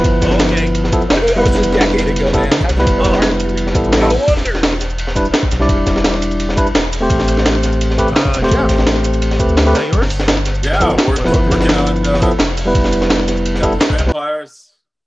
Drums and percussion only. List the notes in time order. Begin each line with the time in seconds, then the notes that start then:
0.04 kick, closed hi-hat, ride
0.22 kick, snare, closed hi-hat, ride, shaker
0.31 snare
0.39 snare, closed hi-hat, ride
0.49 snare
0.57 closed hi-hat, ride, shaker
0.67 ride, shaker
0.75 closed hi-hat, ride
0.84 snare
0.92 kick, closed hi-hat, ride, shaker
1.02 shaker
1.10 snare, closed hi-hat, ride
1.27 closed hi-hat, open hi-hat, shaker
1.46 kick, closed hi-hat, ride
1.54 snare
1.63 closed hi-hat, ride, shaker
1.72 snare
1.81 snare, closed hi-hat, ride
1.90 snare
1.98 snare, closed hi-hat, ride, shaker
2.08 shaker
2.16 closed hi-hat, ride
2.26 snare
2.34 kick, closed hi-hat, ride, shaker
2.43 shaker
2.52 snare, closed hi-hat, ride
2.61 kick
2.69 snare, closed hi-hat, ride, shaker
2.79 snare
2.87 kick, closed hi-hat, ride
3.04 kick, snare, closed hi-hat, ride, shaker
3.13 snare
3.22 snare, closed hi-hat, ride
3.31 snare
3.40 closed hi-hat, ride, shaker
3.49 ride, shaker
3.57 closed hi-hat, ride
3.67 snare
3.74 kick, closed hi-hat, ride, shaker
3.84 shaker
3.92 snare, closed hi-hat, ride
4.02 snare
4.10 closed hi-hat, open hi-hat, shaker
4.28 kick, closed hi-hat, ride
4.37 snare
4.45 closed hi-hat, ride, shaker
4.55 snare
4.63 snare, closed hi-hat, ride
4.72 snare
4.81 snare, closed hi-hat, ride, shaker
4.90 shaker
4.98 closed hi-hat, ride
5.07 snare
5.16 kick, closed hi-hat, ride, shaker
5.25 shaker
5.34 snare, closed hi-hat, ride
5.43 kick
5.51 snare, closed hi-hat, ride, shaker
5.61 snare
5.69 kick, closed hi-hat, ride
5.86 kick, snare, closed hi-hat, ride, shaker
5.96 snare
6.04 snare, closed hi-hat, ride
6.14 snare
6.22 closed hi-hat, ride, shaker
6.31 ride, shaker
6.40 closed hi-hat, ride
6.49 snare
6.57 kick, closed hi-hat, ride, shaker
6.67 shaker
6.75 snare, closed hi-hat, ride
6.93 closed hi-hat, open hi-hat, shaker
7.10 kick, closed hi-hat, ride
7.18 snare
7.28 closed hi-hat, ride, shaker
7.37 snare
7.46 snare, closed hi-hat, ride
7.55 snare
7.63 snare, closed hi-hat, ride, shaker
7.73 shaker
7.81 closed hi-hat, ride
7.90 snare
7.99 kick, closed hi-hat, ride, shaker
8.08 shaker
8.16 snare, closed hi-hat, ride
8.25 kick
8.34 snare, closed hi-hat, ride, shaker
8.43 snare
8.51 kick, closed hi-hat, ride
8.69 kick, snare, closed hi-hat, ride, shaker
8.78 snare
8.87 snare, closed hi-hat, ride
8.96 snare
9.04 closed hi-hat, ride, shaker
9.14 closed hi-hat, ride, shaker
9.22 closed hi-hat, ride
9.31 snare, closed hi-hat
9.40 kick, closed hi-hat, ride, shaker
9.49 shaker
9.57 snare, closed hi-hat, ride
9.67 snare, closed hi-hat
9.75 snare, closed hi-hat, ride, shaker
9.93 kick, closed hi-hat, ride
10.02 snare
10.10 closed hi-hat, ride, shaker
10.19 snare
10.28 snare, closed hi-hat, ride
10.37 snare
10.46 snare, closed hi-hat, ride, shaker
10.55 shaker
10.63 closed hi-hat, ride
10.72 snare
10.81 kick, closed hi-hat, ride, shaker
10.90 shaker
10.98 snare, closed hi-hat, ride
11.08 kick
11.16 snare, closed hi-hat, ride, shaker
11.24 snare
11.34 kick, closed hi-hat, ride
11.51 kick, snare, closed hi-hat, ride, shaker
11.60 snare
11.69 snare, closed hi-hat, ride
11.78 snare
11.87 closed hi-hat, ride, shaker
11.96 ride, shaker
12.04 closed hi-hat, ride
12.14 snare
12.22 kick, closed hi-hat, ride, shaker
12.31 shaker
12.39 snare, closed hi-hat, ride
12.57 closed hi-hat, open hi-hat, shaker
12.75 kick, closed hi-hat, ride
12.84 snare
12.92 closed hi-hat, ride, shaker
13.01 snare
13.10 snare, closed hi-hat, ride
13.20 snare
13.28 snare, closed hi-hat, ride, shaker
13.37 shaker
13.45 closed hi-hat, ride
13.54 snare
13.63 kick, closed hi-hat, ride, shaker
13.72 shaker
13.80 snare, closed hi-hat, ride
13.90 kick
13.98 snare, closed hi-hat, ride, shaker
14.08 snare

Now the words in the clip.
Okay. That was, that was a decade ago, man. How can you? Oh, why aren't you remembering? No wonder. Uh, Jeff, is that yours? Yeah, work, What, working on uh, Temple of Vampires.